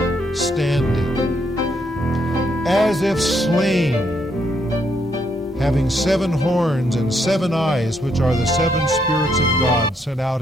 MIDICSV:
0, 0, Header, 1, 8, 480
1, 0, Start_track
1, 0, Key_signature, -1, "major"
1, 0, Tempo, 393701
1, 940, Time_signature, 3, 2, 24, 8
1, 5742, Tempo, 423430
1, 9102, Tempo, 400000
1, 11766, End_track
2, 0, Start_track
2, 0, Title_t, "Violin section"
2, 0, Program_c, 0, 48
2, 470, Note_on_c, 0, 77, 51
2, 567, Note_off_c, 0, 77, 0
2, 1413, Note_on_c, 0, 79, 47
2, 1510, Note_off_c, 0, 79, 0
2, 1920, Note_on_c, 0, 79, 46
2, 2017, Note_off_c, 0, 79, 0
2, 2855, Note_on_c, 0, 79, 44
2, 2953, Note_off_c, 0, 79, 0
2, 3342, Note_on_c, 0, 79, 42
2, 3440, Note_off_c, 0, 79, 0
2, 4290, Note_on_c, 0, 77, 40
2, 4387, Note_off_c, 0, 77, 0
2, 4775, Note_on_c, 0, 77, 39
2, 4872, Note_off_c, 0, 77, 0
2, 5734, Note_on_c, 0, 79, 36
2, 5825, Note_off_c, 0, 79, 0
2, 6217, Note_on_c, 0, 79, 33
2, 6307, Note_off_c, 0, 79, 0
2, 7167, Note_on_c, 0, 79, 35
2, 7258, Note_off_c, 0, 79, 0
2, 7663, Note_on_c, 0, 79, 34
2, 7754, Note_off_c, 0, 79, 0
2, 8616, Note_on_c, 0, 79, 33
2, 8707, Note_off_c, 0, 79, 0
2, 9111, Note_on_c, 0, 79, 33
2, 9207, Note_off_c, 0, 79, 0
2, 9825, Note_on_c, 0, 77, 66
2, 10394, Note_off_c, 0, 77, 0
2, 10438, Note_on_c, 0, 79, 64
2, 10486, Note_off_c, 0, 79, 0
2, 10563, Note_on_c, 0, 81, 70
2, 11014, Note_off_c, 0, 81, 0
2, 11020, Note_on_c, 0, 84, 86
2, 11489, Note_on_c, 0, 81, 73
2, 11492, Note_off_c, 0, 84, 0
2, 11766, Note_off_c, 0, 81, 0
2, 11766, End_track
3, 0, Start_track
3, 0, Title_t, "Violin section"
3, 0, Program_c, 1, 48
3, 480, Note_on_c, 1, 72, 52
3, 578, Note_off_c, 1, 72, 0
3, 1427, Note_on_c, 1, 72, 50
3, 1525, Note_off_c, 1, 72, 0
3, 1920, Note_on_c, 1, 72, 48
3, 2017, Note_off_c, 1, 72, 0
3, 2869, Note_on_c, 1, 72, 47
3, 2967, Note_off_c, 1, 72, 0
3, 3354, Note_on_c, 1, 72, 51
3, 3451, Note_off_c, 1, 72, 0
3, 4293, Note_on_c, 1, 74, 47
3, 4390, Note_off_c, 1, 74, 0
3, 4782, Note_on_c, 1, 74, 42
3, 4880, Note_off_c, 1, 74, 0
3, 5746, Note_on_c, 1, 74, 40
3, 5836, Note_off_c, 1, 74, 0
3, 6222, Note_on_c, 1, 74, 34
3, 6313, Note_off_c, 1, 74, 0
3, 7165, Note_on_c, 1, 72, 37
3, 7256, Note_off_c, 1, 72, 0
3, 7664, Note_on_c, 1, 72, 36
3, 7755, Note_off_c, 1, 72, 0
3, 8608, Note_on_c, 1, 72, 34
3, 8698, Note_off_c, 1, 72, 0
3, 9092, Note_on_c, 1, 72, 33
3, 9187, Note_off_c, 1, 72, 0
3, 10064, Note_on_c, 1, 72, 45
3, 10072, Note_on_c, 1, 69, 50
3, 10160, Note_off_c, 1, 72, 0
3, 10168, Note_off_c, 1, 69, 0
3, 10571, Note_on_c, 1, 72, 47
3, 10572, Note_on_c, 1, 69, 48
3, 10667, Note_off_c, 1, 72, 0
3, 10668, Note_off_c, 1, 69, 0
3, 11492, Note_on_c, 1, 72, 49
3, 11493, Note_on_c, 1, 69, 45
3, 11588, Note_off_c, 1, 72, 0
3, 11589, Note_off_c, 1, 69, 0
3, 11766, End_track
4, 0, Start_track
4, 0, Title_t, "Clarinet"
4, 0, Program_c, 2, 71
4, 0, Note_on_c, 2, 69, 92
4, 237, Note_on_c, 2, 67, 78
4, 255, Note_off_c, 2, 69, 0
4, 490, Note_on_c, 2, 65, 79
4, 509, Note_off_c, 2, 67, 0
4, 948, Note_off_c, 2, 65, 0
4, 961, Note_on_c, 2, 67, 75
4, 1424, Note_on_c, 2, 65, 74
4, 1442, Note_off_c, 2, 67, 0
4, 1917, Note_on_c, 2, 64, 80
4, 1935, Note_off_c, 2, 65, 0
4, 3810, Note_on_c, 2, 69, 73
4, 3829, Note_off_c, 2, 64, 0
4, 4038, Note_on_c, 2, 72, 74
4, 4056, Note_off_c, 2, 69, 0
4, 4540, Note_on_c, 2, 70, 61
4, 4558, Note_off_c, 2, 72, 0
4, 4787, Note_on_c, 2, 69, 62
4, 4806, Note_off_c, 2, 70, 0
4, 5248, Note_off_c, 2, 69, 0
4, 5255, Note_on_c, 2, 67, 56
4, 5730, Note_off_c, 2, 67, 0
4, 5737, Note_on_c, 2, 62, 47
4, 6206, Note_on_c, 2, 65, 54
4, 6223, Note_off_c, 2, 62, 0
4, 6664, Note_on_c, 2, 64, 49
4, 6681, Note_off_c, 2, 65, 0
4, 9094, Note_off_c, 2, 64, 0
4, 11766, End_track
5, 0, Start_track
5, 0, Title_t, "Viola section"
5, 0, Program_c, 3, 48
5, 484, Note_on_c, 3, 60, 49
5, 581, Note_off_c, 3, 60, 0
5, 1422, Note_on_c, 3, 60, 49
5, 1520, Note_off_c, 3, 60, 0
5, 1913, Note_on_c, 3, 60, 49
5, 2011, Note_off_c, 3, 60, 0
5, 2852, Note_on_c, 3, 60, 50
5, 2950, Note_off_c, 3, 60, 0
5, 3347, Note_on_c, 3, 60, 50
5, 3445, Note_off_c, 3, 60, 0
5, 4289, Note_on_c, 3, 57, 45
5, 4387, Note_off_c, 3, 57, 0
5, 4786, Note_on_c, 3, 57, 46
5, 4884, Note_off_c, 3, 57, 0
5, 5739, Note_on_c, 3, 58, 38
5, 5830, Note_off_c, 3, 58, 0
5, 6214, Note_on_c, 3, 58, 36
5, 6305, Note_off_c, 3, 58, 0
5, 7163, Note_on_c, 3, 55, 37
5, 7254, Note_off_c, 3, 55, 0
5, 7670, Note_on_c, 3, 55, 36
5, 7761, Note_off_c, 3, 55, 0
5, 8618, Note_on_c, 3, 55, 34
5, 8709, Note_off_c, 3, 55, 0
5, 9102, Note_on_c, 3, 55, 34
5, 9198, Note_off_c, 3, 55, 0
5, 10070, Note_on_c, 3, 72, 67
5, 10974, Note_off_c, 3, 72, 0
5, 11025, Note_on_c, 3, 69, 59
5, 11494, Note_off_c, 3, 69, 0
5, 11501, Note_on_c, 3, 74, 75
5, 11766, Note_off_c, 3, 74, 0
5, 11766, End_track
6, 0, Start_track
6, 0, Title_t, "French horn section"
6, 0, Program_c, 4, 60
6, 0, Note_on_c, 4, 53, 53
6, 0, Note_on_c, 4, 60, 54
6, 159, Note_off_c, 4, 60, 0
6, 160, Note_off_c, 4, 53, 0
6, 475, Note_on_c, 4, 53, 48
6, 478, Note_on_c, 4, 60, 50
6, 644, Note_off_c, 4, 53, 0
6, 646, Note_off_c, 4, 60, 0
6, 1412, Note_on_c, 4, 55, 45
6, 1413, Note_on_c, 4, 60, 49
6, 1590, Note_off_c, 4, 55, 0
6, 1591, Note_off_c, 4, 60, 0
6, 1907, Note_on_c, 4, 55, 52
6, 1911, Note_on_c, 4, 60, 48
6, 2079, Note_off_c, 4, 55, 0
6, 2082, Note_off_c, 4, 60, 0
6, 2860, Note_on_c, 4, 55, 48
6, 2861, Note_on_c, 4, 60, 43
6, 3038, Note_off_c, 4, 55, 0
6, 3039, Note_off_c, 4, 60, 0
6, 3353, Note_on_c, 4, 55, 46
6, 3353, Note_on_c, 4, 60, 44
6, 3522, Note_off_c, 4, 55, 0
6, 3522, Note_off_c, 4, 60, 0
6, 3817, Note_on_c, 4, 53, 59
6, 3820, Note_on_c, 4, 62, 55
6, 4737, Note_off_c, 4, 53, 0
6, 4739, Note_off_c, 4, 62, 0
6, 4772, Note_on_c, 4, 62, 48
6, 4776, Note_on_c, 4, 53, 47
6, 5234, Note_off_c, 4, 62, 0
6, 5244, Note_off_c, 4, 53, 0
6, 5248, Note_on_c, 4, 62, 45
6, 5251, Note_on_c, 4, 55, 45
6, 5711, Note_off_c, 4, 55, 0
6, 5714, Note_off_c, 4, 62, 0
6, 5726, Note_on_c, 4, 55, 46
6, 5729, Note_on_c, 4, 62, 45
6, 6656, Note_off_c, 4, 55, 0
6, 6657, Note_off_c, 4, 62, 0
6, 6678, Note_on_c, 4, 55, 43
6, 6678, Note_on_c, 4, 60, 40
6, 7101, Note_off_c, 4, 55, 0
6, 7110, Note_off_c, 4, 60, 0
6, 7165, Note_on_c, 4, 57, 50
6, 7400, Note_off_c, 4, 57, 0
6, 7421, Note_on_c, 4, 60, 47
6, 7911, Note_on_c, 4, 58, 41
6, 7912, Note_off_c, 4, 60, 0
6, 8138, Note_off_c, 4, 58, 0
6, 8143, Note_on_c, 4, 57, 49
6, 8615, Note_off_c, 4, 57, 0
6, 8626, Note_on_c, 4, 55, 47
6, 9354, Note_on_c, 4, 53, 39
6, 9359, Note_off_c, 4, 55, 0
6, 9589, Note_off_c, 4, 53, 0
6, 11766, End_track
7, 0, Start_track
7, 0, Title_t, "Cello section"
7, 0, Program_c, 5, 48
7, 942, Note_on_c, 5, 40, 71
7, 1332, Note_off_c, 5, 40, 0
7, 2385, Note_on_c, 5, 40, 62
7, 2773, Note_off_c, 5, 40, 0
7, 3813, Note_on_c, 5, 38, 58
7, 4204, Note_off_c, 5, 38, 0
7, 5253, Note_on_c, 5, 46, 55
7, 5654, Note_off_c, 5, 46, 0
7, 6684, Note_on_c, 5, 48, 49
7, 7079, Note_off_c, 5, 48, 0
7, 8139, Note_on_c, 5, 48, 45
7, 8531, Note_off_c, 5, 48, 0
7, 9593, Note_on_c, 5, 41, 59
7, 9984, Note_off_c, 5, 41, 0
7, 11016, Note_on_c, 5, 41, 60
7, 11407, Note_off_c, 5, 41, 0
7, 11766, End_track
8, 0, Start_track
8, 0, Title_t, "Double bass section"
8, 0, Program_c, 6, 48
8, 941, Note_on_c, 6, 28, 69
8, 1332, Note_off_c, 6, 28, 0
8, 2389, Note_on_c, 6, 28, 62
8, 2775, Note_off_c, 6, 28, 0
8, 3821, Note_on_c, 6, 38, 60
8, 4208, Note_off_c, 6, 38, 0
8, 5261, Note_on_c, 6, 34, 57
8, 5658, Note_off_c, 6, 34, 0
8, 6678, Note_on_c, 6, 36, 47
8, 7076, Note_off_c, 6, 36, 0
8, 8143, Note_on_c, 6, 36, 45
8, 8533, Note_off_c, 6, 36, 0
8, 9591, Note_on_c, 6, 29, 63
8, 9983, Note_off_c, 6, 29, 0
8, 11019, Note_on_c, 6, 29, 64
8, 11408, Note_off_c, 6, 29, 0
8, 11766, End_track
0, 0, End_of_file